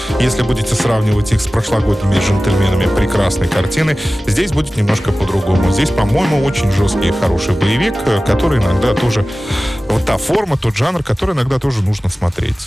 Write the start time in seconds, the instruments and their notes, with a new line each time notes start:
Already playing: synth keys E4 G4 C5 D5 E5
0.08 sub bass F1, synth keys G#3 D#4 F4, kick, closed hi-hat
0.13 synth keys G4 C5
0.44 closed hi-hat
0.64 closed hi-hat
0.79 snare, closed hi-hat
0.98 sub bass F1
1.11 sub bass F1, kick, closed hi-hat
1.33 kick, closed hi-hat
1.47 closed hi-hat
1.66 sub bass G#1, synth keys D4 A#4
1.80 sub bass G#1, synth keys D#4 C5, kick, closed hi-hat
2.00 synth keys G4 D#5, closed hi-hat
2.12 sub bass B1, synth keys A3 C#4 D#4, closed hi-hat
2.17 synth keys F#4 B4, snare
2.46 synth keys A3 C#4 D#4, closed hi-hat
2.52 synth keys F#4 B4
2.69 closed hi-hat
2.81 sub bass A#1, synth keys G#3 C4 D4, kick, closed hi-hat
2.86 synth keys F4 A#4
3.16 closed hi-hat
3.36 sub bass G#1, closed hi-hat
3.51 snare, closed hi-hat
3.84 closed hi-hat
4.05 kick, closed hi-hat
4.19 sub bass F1, closed hi-hat
4.52 kick, closed hi-hat
4.73 closed hi-hat
4.88 snare, closed hi-hat
5.06 synth keys C4 G#4, kick
5.22 synth keys C5, closed hi-hat
5.41 synth keys F4 D5, closed hi-hat
5.53 sub bass A#1, synth keys G3 A#3 D4, kick, closed hi-hat
5.58 synth keys F4 A#4
5.88 closed hi-hat
6.09 closed hi-hat
6.24 synth keys D4 A#4, snare, closed hi-hat
6.43 sub bass A#1, synth keys F5, closed hi-hat
6.56 sub bass A#1, synth keys F4 D5, kick, closed hi-hat
6.78 synth keys D4 A#4, kick, closed hi-hat
6.90 sub bass F1, synth keys G#3 C4 D#4, closed hi-hat
6.96 synth keys G4 A#4
7.11 sub bass G#1, closed hi-hat
7.25 sub bass G#1, kick, closed hi-hat
7.46 closed hi-hat
7.61 synth keys D5 A#5, snare, closed hi-hat
7.80 synth keys A#4 G5, closed hi-hat
7.95 synth keys G#4 F5, closed hi-hat
8.14 synth keys G4 D#5, closed hi-hat
8.26 sub bass C2, synth keys A#3 D4 E4, kick, closed hi-hat
8.32 synth keys G4 C5
8.61 synth keys A#3 D4 E4, closed hi-hat
8.66 synth keys G4 C5
8.81 sub bass A#1, closed hi-hat
8.96 snare, closed hi-hat
9.29 closed hi-hat
9.51 kick, closed hi-hat
9.64 sub bass G1, closed hi-hat
9.98 kick, closed hi-hat
10.18 closed hi-hat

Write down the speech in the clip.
Если будете сравнивать их с прошлогодними джентльменами прекрасной картины, здесь будет немножко по-другому. Здесь, по-моему, очень жесткий и хороший боевик, э, который иногда тоже... Вот та форма, тот жанр, который иногда тоже нужно смотреть.